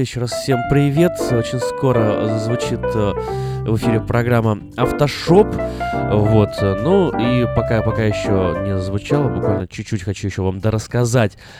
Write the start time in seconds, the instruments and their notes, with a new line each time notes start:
0.32 grand piano E5
0.51 grand piano F5
0.64 upright bass G1
0.97 grand piano E5
1.19 grand piano A3 B3 D4 F4
1.29 upright bass D2, grand piano D5
1.61 grand piano B4
1.94 upright bass G1, grand piano A3 B3 D4 D5
1.99 grand piano F4
2.28 grand piano E5
2.49 grand piano D5
2.62 upright bass B1, grand piano A4
2.83 grand piano B4
3.16 grand piano A4
3.28 upright bass C2, grand piano G4
3.81 upright bass A#1, grand piano G3 A#3 D4 E4
3.95 upright bass G1
4.48 muted upright bass stroke
4.60 upright bass G1
4.81 grand piano A3 B3 D4 F4
5.27 upright bass B1, grand piano A3 B3 D4 F4
5.59 grand piano E5
5.80 grand piano F5
5.93 upright bass C2, grand piano G3 A#3 D4 E4
6.25 grand piano E5
6.46 muted upright bass stroke
6.58 upright bass G1, grand piano D5
6.91 grand piano A#4
7.13 grand piano G3 A#3 D4 G4
7.24 upright bass C2, grand piano D5
7.56 grand piano E5
7.78 grand piano D5
7.90 upright bass G1, grand piano C5
8.11 grand piano E5
8.24 grand piano G3 A#3 D4 E4
8.44 grand piano C5
8.55 upright bass G1, grand piano D5
9.10 grand piano A3 B3 D4 F4
9.22 upright bass B1
9.43 grand piano A3 B3 D4 E4